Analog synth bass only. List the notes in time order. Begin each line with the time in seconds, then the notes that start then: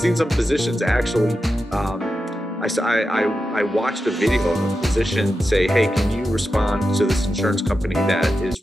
0.02 A#2
0.31 A#1
0.45 A#1
0.59 A#2
0.87 A#1
1.01 A#1
1.16 A#2
1.44 A#2
1.72 G#1
4.27 G1
4.41 G1
4.55 G2
4.84 G1
4.98 G1
5.12 G2
5.40 G1
5.54 G1
5.69 G2
5.96 G2
6.25 F#1
6.53 G1
6.68 G1
6.82 G2
7.10 G1
7.24 G1
7.38 G2
7.67 G1
7.81 G1
7.95 G2
8.23 G2
8.52 A#1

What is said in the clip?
seen some physicians actually um, I, I, I watched a video of a physician say, "Hey, can you respond to this insurance company that is